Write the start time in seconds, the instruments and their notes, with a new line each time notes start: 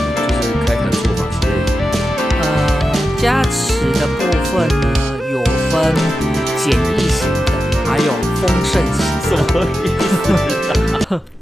Already playing: string section C3 G3 A#3 D4 E4, grand piano A#3 C4 D4 E4 G4, alto saxophone D5
0.16 grand piano A#3 C4 D4 E4 A4, closed hi-hat, muted conga
0.29 grand piano A#3 C4 D4 E4 G4, kick, snare
0.42 alto saxophone A#4, closed hi-hat, muted conga
0.54 fretless electric bass D2
0.67 alto saxophone D5, kick, closed hi-hat, low conga
0.80 fretless electric bass C2
0.86 alto saxophone A#4
0.92 alto saxophone A4, snare, closed hi-hat, high conga
1.05 fretless electric bass A#1, kick
1.17 fretless electric bass D#1, closed hi-hat, high conga
1.30 fretless electric bass E1, snare
1.42 fretless electric bass F1, string section F3 C4 G4 A4, grand piano A3 C4 D4 E4 G4, alto saxophone C5, kick, closed hi-hat, muted conga
1.67 kick, closed hi-hat
1.80 fretless electric bass F1, alto saxophone D5
1.92 fretless electric bass E1, snare, closed hi-hat, high conga
2.18 grand piano A3 C4 D4 E4 G4, alto saxophone C5, closed hi-hat, muted conga
2.30 grand piano A3 C4 D4 E4 G4, kick
2.43 closed hi-hat, muted conga
2.55 fretless electric bass G1, snare
2.68 kick, closed hi-hat
2.81 fretless electric bass E1, alto saxophone E5, kick
2.93 alto saxophone G4, snare, closed hi-hat, high conga
3.05 fretless electric bass F1
3.18 fretless electric bass G#1, closed hi-hat, high conga
3.31 fretless electric bass A1, alto saxophone G#4
3.43 fretless electric bass A#1, string section G#3 A#3, grand piano A#3 C4 D4 F4 G#4, kick, closed hi-hat, muted conga
3.69 alto saxophone A#4, kick, closed hi-hat
3.82 fretless electric bass A#1
3.94 fretless electric bass C2, snare, closed hi-hat, high conga
4.19 grand piano A#3 C4 D4 F4 G#4, alto saxophone C5, closed hi-hat, muted conga
4.32 grand piano A#3 C4 D4 F4 A#4, kick
4.44 closed hi-hat, muted conga, low conga
4.58 fretless electric bass A#2, snare
4.70 alto saxophone G#4, kick, closed hi-hat, low conga
4.82 fretless electric bass A#2, kick
4.95 kick, crash
5.20 alto saxophone C5
5.45 fretless electric bass C2, string section C3 G3 A3 D4 E4, grand piano C4 D4 E4 G4 A4, kick, crash, muted conga
5.58 closed hi-hat
5.70 horn section C4 E4 A4, closed hi-hat
5.82 fretless electric bass C2, horn section C4 E4 G4, alto saxophone B4, closed hi-hat
5.95 grand piano C4 D4 D#4 G4 A4, horn section C4 E4 G4, alto saxophone A4, snare, high conga
6.02 grand piano E4
6.08 horn section C4 E4 A4, closed hi-hat
6.19 fretless electric bass D2, alto saxophone G4, closed hi-hat, muted conga
6.34 horn section C4 E4 G4, snare, closed hi-hat
6.46 horn section C4 E4 A4, closed hi-hat, muted conga
6.60 closed hi-hat
6.70 fretless electric bass E2, horn section C4 E4 G4, alto saxophone A4, kick, closed hi-hat
6.85 closed hi-hat
6.96 fretless electric bass C2, snare, high conga
7.09 horn section C4 E4 A4, kick, closed hi-hat
7.21 fretless electric bass F#1, grand piano C4 D4 E4 G4 A4, alto saxophone C5, closed hi-hat, high conga
7.35 closed hi-hat
7.47 fretless electric bass G1, string section A#3 F4 A4, grand piano A#3 D4 F4 G4 A4, kick, closed hi-hat, muted conga
7.61 closed hi-hat
7.72 horn section D4 F4 A#4, kick, closed hi-hat
7.84 fretless electric bass A1, horn section F4 A4 C5, alto saxophone A#4, closed hi-hat
7.97 grand piano A3 D4 F4 G4 C5, alto saxophone A4, snare, high conga
8.03 grand piano A#3
8.11 closed hi-hat
8.22 fretless electric bass A#1, alto saxophone G4, closed hi-hat, muted conga
8.36 snare, closed hi-hat
8.47 fretless electric bass C2, string section C3 A#3 E4, grand piano C4 D4 E4 G4 A4, horn section E4 G4 A#4, kick, closed hi-hat, muted conga
8.55 grand piano A#4
8.61 closed hi-hat
8.73 fretless electric bass C2, horn section D4 F4 A4, kick, closed hi-hat, low conga
8.86 closed hi-hat
8.98 fretless electric bass D2, horn section E4 G4 A#4, snare, high conga
9.12 closed hi-hat
9.22 fretless electric bass E1, grand piano C4 D4 E4 G4 A#4, alto saxophone A4, closed hi-hat, high conga
9.36 alto saxophone G4, snare, closed hi-hat
9.48 fretless electric bass F1, string section F3 C4 G4 A4 E5, grand piano C4 E4 F4 G4 A4, kick, closed hi-hat, muted conga
9.62 closed hi-hat
9.74 alto saxophone A4, closed hi-hat
9.86 fretless electric bass F1, closed hi-hat
9.99 grand piano C4 E4 F4 G4 A4, snare, high conga
10.12 closed hi-hat
10.24 fretless electric bass G1, alto saxophone D5, closed hi-hat, muted conga
10.37 closed hi-hat
10.50 alto saxophone C5, closed hi-hat, muted conga
10.63 snare, closed hi-hat
10.75 fretless electric bass A1, alto saxophone A4, kick, closed hi-hat
10.88 closed hi-hat
11.00 fretless electric bass E1, snare, high conga